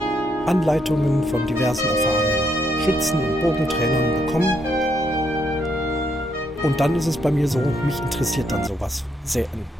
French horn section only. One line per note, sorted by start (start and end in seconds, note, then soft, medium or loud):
0.00 0.80 F4 medium
0.83 1.74 D#4 medium
1.77 2.68 C5 loud
2.72 3.20 A#4 medium
3.20 3.55 G4 medium
3.68 4.60 A#4 loud
4.64 5.09 C5 loud
5.12 6.51 A#4 loud
6.55 7.00 G#4 medium
7.03 7.47 G4 medium
7.50 8.42 F4 medium
8.46 8.67 D4 medium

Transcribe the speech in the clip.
Anleitungen von diversen erfahrenen Schützen und Bogentrainern bekommen. Und dann ist es bei mir so, mich interessiert dann sowas sehr,